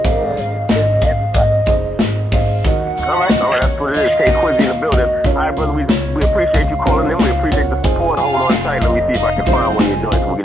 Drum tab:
HH |xxxxxxxo|xxxxxxxx|xxxxxxxx|xxxxxxxx|
SD |--o---oo|--o---o-|--o---o-|--o---o-|
BD |o--ooo-o|o--o-o-o|o--ooo-o|o--o-o-o|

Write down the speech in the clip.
here, you feel me? Everybody. All right, all right, that's what it is. K Quizzy in the building. All right, brother, we we appreciate you calling in. We appreciate the support. Hold on tight. Let me see if I can find one of your joints. We'll get